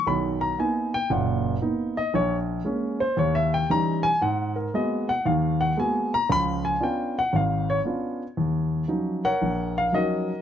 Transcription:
grand piano
0.07 B1 D#3 B5
0.41 A#5
0.58 A#3 B3 D#4 G#5
0.94 G5
1.10 F#1 A#2 F#5
1.61 A#3 B3 D#4
1.97 D#5
2.14 A#1 C#5
2.65 G#3 A#3 C#4
3.00 C5
3.17 D#2 C#5
3.35 E5
3.54 G5
3.70 E3 G3 C#4 D#4 A#5
4.03 G#5
4.21 G#2 F#5
4.56 A#4
4.74 G#3 A#3 B3 F#4 D#5
5.09 F#5
5.26 D#2 D#3 F5
5.61 F#5
5.77 G#3 A#3 B3 F#4 G#5
6.14 A#5
6.29 C#2 F3 B5
6.65 G#5
6.80 B3 C#4 D4 F4 G5
7.19 F#5
7.33 G#1 G#2 F5
7.70 C#5
7.85 B3 C#4 D4 F4
8.37 D#2
8.88 F3 F#3 C#4 D#4
9.25 A#4 C#5 F#5
9.42 A#1
9.78 F5
9.92 F3 F#3 C#4 D#4 F#4 A#4 D#5

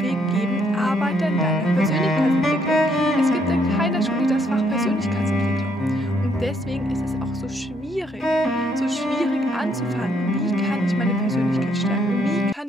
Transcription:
cello
Already playing: G3
0.09 F3
0.35 G3
0.60 G#3
0.86 G3
1.11 F3
1.38 D#3
1.63 F3
1.78 G3
1.90 D#3
2.17 C4
2.43 D4
2.67 D#4
2.92 D4
3.16 C4
3.32 A#3
3.43 F2
3.69 G3
3.94 G#3
4.06 A#3
4.19 C4
4.47 G#3
4.73 A#3
4.87 G#3
4.99 G2 G3
5.80 C3
6.06 G2
6.34 D#2
6.61 C2
8.21 D#4
8.46 A#3
8.72 C4
8.97 D4
9.23 C4
9.48 A#3
9.62 G#3
9.74 B2
10.00 F3
10.28 G3
10.41 G#3
10.53 G3
10.79 F3
11.05 G3
11.19 G#3
11.31 C3
11.57 F3
11.84 G3
11.97 G#3
12.09 G3

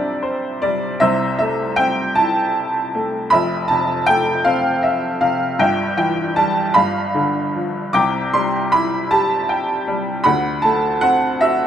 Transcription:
upright piano
Already playing: C2 C3 G3 C4 D4 D5 E5 G5 A5
0.22 C5
0.62 G3 D5
1.00 C2 C3 C5 E5
1.39 A3 E5
1.76 C4 G5
2.15 E4 A5
2.95 A3
3.30 F1 F2 E5 B5
3.68 C3 A5
4.06 A3 G5
4.45 C4 F5
4.83 E5
5.21 C3 F5
5.59 G1 G2 E5 G5
5.97 E3 G5
6.36 G3 A5
6.74 G1 G2 F5 B5
7.15 D3
7.54 F3
7.93 C2 C3 G5 D6
8.33 G3 C6
8.72 E4 B5
9.11 G4 A5
9.49 G5
9.87 G3
10.24 D2 D3 F#5 B5
10.62 A3 A5
11.01 C4 F#5
11.41 F#4 E5

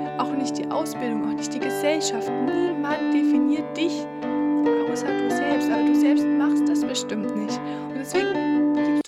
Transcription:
steel-string acoustic guitar
Already playing: D2 D3 F#4
0.06 D4
0.30 A2
0.72 A3
0.95 D3
1.38 D4
1.60 G2 G4
2.02 D4
2.26 D3 B3
2.47 F4
2.67 D4
2.90 D2 D4
3.33 B3
3.56 D3
3.98 D4
4.22 G2 B3 D4
4.64 B3 A#4
4.86 D3 B3
5.08 G4
5.29 B3 F4
5.51 D2 D4
5.74 D4
5.94 B3
6.19 D3
6.60 B3
6.82 G2 B3
7.23 B3
7.48 D3 B3
7.89 D4
8.12 D2 G4
8.34 D4
8.54 B3
8.77 D3 D4

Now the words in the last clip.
Auch nicht die Ausbildung, auch nicht die Gesellschaft. Niemand definiert dich außer du selbst. Aber du selbst machst das bestimmt nicht. Und deswegen gibst